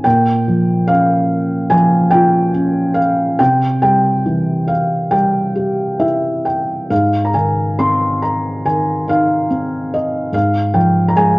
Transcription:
0.04 3.35 A#2 medium
0.04 0.90 G5 medium
0.48 1.69 F3 soft
0.88 2.50 C#4 soft
0.88 1.72 F5 medium
1.70 3.36 F3 medium
1.70 2.08 G#5 medium
2.10 3.36 F4 soft
2.10 2.98 G5 medium
2.54 3.37 C#4 soft
2.94 3.40 F5 medium
3.39 6.87 C3 medium
3.39 3.80 G5 medium
3.82 5.10 G3 soft
3.82 4.70 G5 medium
4.26 5.97 E3 soft
4.68 5.13 F5 medium
5.11 6.87 G3 soft
5.11 6.03 G5 medium
5.56 6.87 G4 soft
5.99 6.87 E4 soft
5.99 6.46 E5 medium
6.45 6.87 G5 medium
6.90 10.29 G#2 soft
6.90 7.29 F5 medium
7.25 7.34 A#5 medium
7.34 8.64 D#3 soft
7.34 7.75 G#5 medium
7.79 9.46 C4 soft
7.79 8.19 C6 medium
8.22 8.67 A#5 medium
8.65 10.30 D#3 soft
8.65 9.10 G#5 medium
9.08 10.30 D#4 soft
9.08 9.95 F5 medium
9.50 10.31 C4 soft
9.94 10.36 D#5 medium
10.32 11.39 G#2 medium
10.32 10.76 F5 medium
10.74 11.39 F3 soft
10.74 11.10 G5 medium
11.08 11.15 A#5 medium
11.16 11.39 G#3 soft
11.16 11.39 G#5 medium

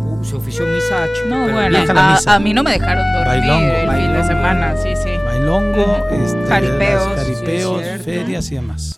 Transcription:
0.00 1.58 A1 medium
0.00 3.86 G3 soft
0.00 2.36 A3 soft
0.00 3.85 C4 soft
0.00 3.87 E4 soft
0.00 3.88 A4 medium
0.54 1.35 B4 loud
1.33 2.42 A4 loud
1.63 2.71 E1 medium
2.37 3.86 A3 soft
2.37 3.86 D4 soft
2.37 3.87 G4 soft
2.75 3.83 F#1 medium
2.82 3.57 F#5 loud
3.56 3.89 E5 medium
3.81 6.08 F3 soft
3.81 6.10 G#3 soft
3.87 6.08 F1 medium
3.87 6.11 C4 soft
3.87 6.13 D#4 soft
3.92 6.10 G#4 soft
3.92 4.72 F5 medium
4.70 5.06 D#5 medium
5.05 5.83 D5 medium
5.82 6.18 D#5 medium
6.10 7.20 A#1 medium
6.10 8.37 F3 soft
6.10 8.37 G#3 soft
6.10 8.37 A#3 soft
6.10 8.37 D4 soft
6.10 8.37 G#4 soft
6.17 8.04 D5 medium
7.25 8.33 A#2 medium
8.38 8.92 D#2 medium

